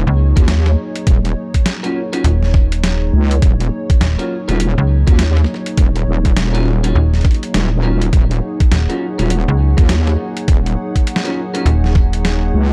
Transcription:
Already playing: F#3 A#3 D#4 G#4 C#5 D#5
0.07 C#2
0.36 D#2 C#4 F4 F#4 A#4, kick, closed hi-hat
0.48 snare, closed hi-hat
0.66 snare
0.96 closed hi-hat
1.07 D#1, kick, closed hi-hat
1.25 closed hi-hat
1.54 kick, closed hi-hat
1.66 snare, closed hi-hat
1.83 C#4 F4 F#4 A#4, closed hi-hat
2.13 C#4 F4 F#4 A#4, closed hi-hat
2.24 D#1, closed hi-hat
2.43 snare
2.54 kick, snare
2.72 closed hi-hat
2.84 snare, closed hi-hat
3.13 C#2
3.31 closed hi-hat
3.42 D#1, kick, closed hi-hat
3.60 closed hi-hat
3.90 kick, closed hi-hat
4.01 D#1, snare, closed hi-hat
4.19 C#4 F4 F#4 A#4, closed hi-hat
4.48 D#1 C#4 F4 F#4 A#4, closed hi-hat
4.60 closed hi-hat
4.78 C#2
5.07 D#2 C#4 F4 F#4 A#4, kick, closed hi-hat
5.19 snare, closed hi-hat
5.37 snare
5.44 snare
5.54 snare
5.66 closed hi-hat
5.77 D#1, kick, closed hi-hat
5.96 closed hi-hat
6.07 D#1
6.25 kick, closed hi-hat
6.36 D#1, snare, closed hi-hat
6.54 C#4 F4 F#4 A#4, closed hi-hat
6.83 C#4 F4 F#4 A#4, closed hi-hat
6.95 D#1
7.14 snare, closed hi-hat
7.21 kick, snare, closed hi-hat
7.25 closed hi-hat
7.31 closed hi-hat
7.34 closed hi-hat
7.43 closed hi-hat
7.54 D#1, snare, closed hi-hat
7.83 C#4 F4 F#4 A#4
8.02 closed hi-hat
8.13 D#1 F#5, kick, closed hi-hat
8.31 closed hi-hat
8.60 kick, closed hi-hat
8.72 D#1, snare, closed hi-hat
8.89 C#4 F4 F#4 A#4, closed hi-hat
9.18 D#1 C#4 F4 F#4 A#4, closed hi-hat
9.30 closed hi-hat
9.48 C#2
9.77 D#2 C#4 F4 F#4 A#4, kick, closed hi-hat
9.89 snare, closed hi-hat
10.07 snare
10.37 closed hi-hat
10.48 D#1, kick, closed hi-hat
10.66 closed hi-hat
10.96 kick, closed hi-hat
11.07 closed hi-hat
11.16 snare
11.24 C#4 F4 F#4 A#4, closed hi-hat
11.54 C#4 F4 F#4 A#4, closed hi-hat
11.66 D#1, closed hi-hat
11.84 snare
11.95 kick, snare
12.13 closed hi-hat
12.25 snare, closed hi-hat
12.54 C#2

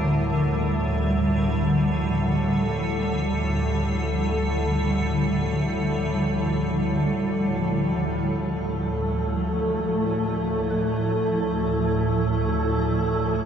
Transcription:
Already playing: D2 A2 D3 F3 G3 A#4
1.13 A4
7.89 D2 A2 A4
7.93 A3
8.32 E4
10.70 A4

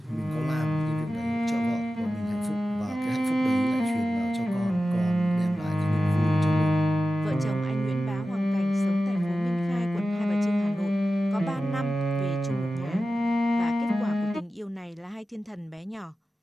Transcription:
0.09 D#3
1.11 A#3
1.96 A#3
2.05 G#3
2.92 C4
3.79 A#3
4.48 G3
4.70 F3
5.57 G#2 D#3
7.31 C3
8.29 G3
9.16 F3
9.98 G#3
10.78 G3
11.40 E3
11.60 C#3
12.50 C3
12.98 A#3
13.90 G#3
14.38 D#4

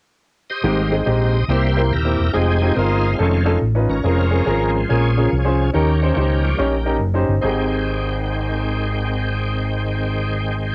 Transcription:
0.50 G4 C5 D#5
0.64 G#1 G#2 G3 G#3 A#3 C4 D#4 G4
0.92 G#3 C4 D#4 G#4
1.06 A#1 G#3 C4 D#4 G4
1.48 C2 C3 G3 A#3 C4 E4 G4 C5
1.77 A#3 C4 E4 A#4
1.91 D#1 E4 G4 A#4
2.05 A#3 C4 E4 G4
2.19 E1
2.33 F1 G#3 C4 D#4 F4 G4 G#4
2.61 C4 D#4 F4 G4
2.74 G1 C4 D#4 F4 G4 A#4
2.78 G#3 C4 F4
3.18 F1 D#3 A3 C#4 D#4 F4 A4
3.45 C#4 D#4 F4 A4
3.61 A1
3.75 C#4 D#4 F4 B4
3.89 G#1 C#4 A#4
4.04 F1 F3 G#3 C4 C#4 F4 G#4 A#4
4.31 C#4 F4 G#4 A#4
4.46 G#1 C#4 F4 G#4 A#4
4.89 A#1 C#4 F4 G#4 A#4
5.17 C#3 G#3 C4 C#4 F4 G#4 A#4
5.32 C2
5.45 C#4 F4 G#4 C5
5.73 D#2 D#3 A#3 C#4 D#4 G4 A#4
6.02 C#4 D#4 G4 C5
6.16 C#2 C#4 D#4 G4 C5
6.43 F3 G3 C#4
6.58 A#1 C#4 D#4 G4 C#5
6.86 C#4 D#4 G4 A#4
7.01 F#1
7.14 C#4 D#4 G4 C5
7.28 G1
7.41 G#1 D#3 G#3 C4 D#4 G4 G#4 G5

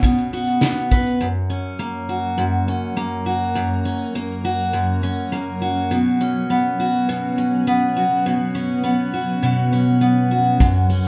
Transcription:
Already playing: B3 C#4 F#4 B4
0.03 B2, kick, tambourine, shaker
0.18 shaker
0.33 F#4, tambourine
0.47 shaker
0.61 B3, snare, tambourine, shaker
0.77 shaker
0.91 B4, kick, tambourine
1.07 shaker
1.21 F#2 F#3 C#4 A#4 C#5
1.50 C#4
1.79 A#3
2.09 F#4
2.38 F#2
2.68 C#4
2.97 A#3
3.26 F#4
3.55 F#2
3.85 C#4
4.15 A#3
4.45 F#4
4.73 F#2
5.03 C#4
5.32 A#3
5.62 F#4
5.91 B2 B4
6.21 C#4
6.50 B3
6.80 F#4
7.09 B2
7.38 C#4
7.67 B3
7.96 F#4
8.26 B2
8.55 C#4
8.84 B3
9.14 F#4
9.43 B2
9.72 C#4
10.01 B3
10.31 F#4
10.60 F#2 A#4, kick, tambourine, shaker
10.90 C#4, tambourine, shaker

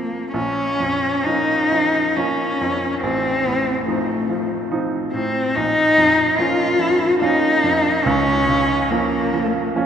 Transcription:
Already playing: F3 A#3 C4
0.32 A#1 C#4
0.80 F2
1.24 F3 A#3 C#4 D#4
1.72 F3
2.17 F3 A#3 C#4
2.61 F2
3.01 A1 C4
3.45 A2
3.84 A3
3.88 F3 C4 D#4
4.29 F3
4.71 F3 C4 D#4
5.12 A2 C4
5.56 A#1 D#4
5.98 F2
6.38 F3 A#3 C#4 F4
6.79 F3
7.20 F3 A#3 C#4 D#4
7.64 F2
8.04 C#2 C#4
8.49 C#3
8.90 F3 A#3 C#4
9.33 F3
9.76 F3 A#3 C#4

